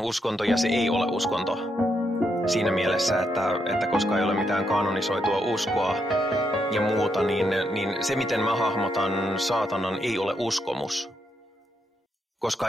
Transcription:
0.47 A#3 C#4 A#4 C#5 F#5
0.71 F5
0.92 F#5
1.25 G#5
1.78 A#3 A#4 C#5 F#5
2.20 F3 C4 F4 A4 C5 F5
2.44 D#5
2.65 C#5
2.87 C#5
3.08 D#5
3.73 F5
3.93 G#3 D#4 G#4 A#4 C5 D#5 G#5
4.16 F#5
4.38 G#5
4.70 A#5
5.24 G#5
5.67 C#4 G#4 F#5
5.89 F5
6.10 D#5
6.32 D#5
6.53 C#5
6.75 C5
6.97 A#4
7.18 G#4
7.40 C#4 F4 A#4 F5

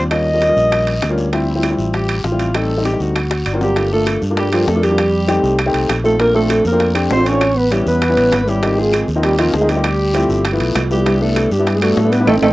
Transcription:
Already playing: D#2
0.10 G3 A#3 C#4 F4 D#5, high bongo, high timbale, long guiro, claves
0.27 high bongo
0.34 G3 A#3 C#4 F4
0.42 high bongo, high timbale, short guiro
0.49 G3 A#3 C#4 F4
0.57 A#1, high bongo, short guiro
0.72 high bongo, high timbale, long guiro, claves
0.87 high timbale
1.02 D2, high bongo, low bongo, high timbale, short guiro, claves
1.09 G3 A#3 C#4 F4
1.18 high bongo, short guiro
1.32 F3 G3 C4 E4, high bongo, high timbale, long guiro
1.49 E4
1.55 F3 G3 C4 E4
1.63 high bongo, high timbale, short guiro, claves
1.70 F3 G3 C4 E4
1.78 A1, short guiro
1.94 G4, high bongo, high timbale, long guiro
2.09 high timbale, claves
2.24 A1 F4, high bongo, low bongo, short guiro
2.31 F3 G3 C4 E4
2.39 high timbale, short guiro
2.54 G3 A3 C4 D#4 A4, high bongo, high timbale, long guiro, claves
2.70 high bongo
2.77 G3 A3 C4 D#4
2.85 G4, high bongo, high timbale, short guiro
2.92 G3 A3 C4 D#4
3.00 D2 F#4, high bongo, short guiro
3.15 high bongo, high timbale, long guiro, claves
3.31 high bongo, high timbale
3.46 G1 D5, high timbale, short guiro, claves
3.53 F#3 A#3 C4 F4
3.61 G3 G4 F#5, low bongo, short guiro
3.76 A3 A#3 D4 F4, high bongo, high timbale, long guiro
3.92 A3 A#3 D4 F4 A4
4.07 high bongo, high timbale, short guiro, claves
4.22 G2, short guiro
4.30 A3 A#3 D4 F4
4.37 G3 G4, high bongo, high timbale, long guiro
4.52 F3 A3 A#3 D4 F4 G4, high timbale, claves
4.67 F2 A3 A4, high bongo, low bongo, short guiro
4.74 A3 A#3 D4 F4
4.83 G3 G4, high timbale, short guiro
4.90 A3 A#3 D4 F4
4.98 high bongo, high timbale, long guiro, claves
5.14 high bongo
5.28 A3 C4 D#4 G4, high bongo, high timbale, short guiro
5.43 C2, high bongo, short guiro
5.59 high bongo, high timbale, long guiro, claves
5.66 A3 C4 D#4 G4
5.74 C2, high timbale
5.89 A#1, high bongo, low bongo, high timbale, short guiro, claves
6.04 A3 C4 D#4 F4 A4, high bongo, short guiro
6.18 A3 A#3 C4 D4 F4 A#4, high bongo, high timbale, long guiro
6.34 A3 C4 D4 F4 A4
6.50 high bongo, high timbale, short guiro, claves
6.65 F2 A#3 A#4, short guiro
6.72 A3 C4 D4 F4
6.80 high bongo, high timbale, long guiro
6.94 A3 C4 D4 G4, high timbale, claves
7.10 A1 C4 C5, high bongo, low bongo, low timbale, short guiro
7.17 A3 C4 D4 F4
7.26 C#4 C#5, high timbale, short guiro
7.32 A3 C4 D4 F4
7.41 high bongo, high timbale, long guiro, claves
7.55 B3 B4, high bongo
7.71 G3 B3 C#4 E4 G4, high bongo, high timbale, short guiro
7.86 E2 B3 B4, high bongo, short guiro
8.02 high bongo, high timbale, long guiro, claves
8.09 G3 B3 C#4 E4
8.17 A1, high timbale
8.32 G#1, high bongo, low bongo, high timbale, short guiro, claves
8.47 G3 B3 C#4 E4 G4, high bongo, short guiro
8.62 F3 A#3 C4 D#4, high bongo, high timbale, long guiro
8.77 F3 G#3 A#3 C4 F4 G#4
8.93 high bongo, high timbale, short guiro, claves
9.08 D#2, short guiro
9.15 F3 A#3 C4 D#4
9.23 G3 G4, high bongo, high timbale, long guiro
9.38 F3 A#3 C4 D#4 F4, high timbale, claves
9.53 D2 G#3 G#4, high bongo, low bongo, short guiro
9.60 F3 A#3 C4 D#4
9.69 G3 G4, high timbale, short guiro
9.76 F3 A#3 C4 D#4
9.84 high bongo, high timbale, long guiro, claves
9.99 high bongo
10.14 F3 A3 C4 E4, high bongo, high timbale, short guiro
10.29 G1, high bongo, short guiro
10.45 high bongo, high timbale, long guiro, claves
10.52 F3 A3 B3 E4
10.60 B1, high timbale
10.75 C2, high bongo, low bongo, high timbale, low timbale, short guiro, claves
10.90 F3 G3 A3 B3 E4 G4, high bongo, short guiro
11.05 G3 B3 D4 E4, high bongo, high timbale, long guiro
11.20 G3 A3 B3 D4 E4 A4
11.36 high bongo, high timbale, short guiro, claves
11.51 G2 G3 G4, short guiro
11.58 G3 B3 D4 E4
11.67 high bongo, high timbale, long guiro
11.74 G#3 G#4
11.81 G3 A3 B3 D4 F#4 A4, high timbale, claves
11.97 A2, high bongo, low bongo, short guiro
12.04 G3 B3 D4 E4
12.11 B3 B4, high timbale, short guiro
12.20 G3 B3 D4 E4
12.27 A1 A3 C4 D#4 A4, low bongo, high timbale, long guiro, claves
12.42 A1 A3 C4 D#4 A4, low bongo, high timbale, long guiro, claves

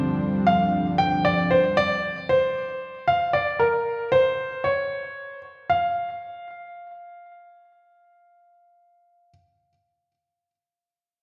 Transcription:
Already playing: D3 F3 G3 C4 D4 C5
0.47 F5
0.98 G5
1.25 D5
1.51 C5
1.77 D5
2.29 C5
3.08 F5
3.33 D5
3.60 A#4
4.12 C5
4.64 C#5
5.70 F5

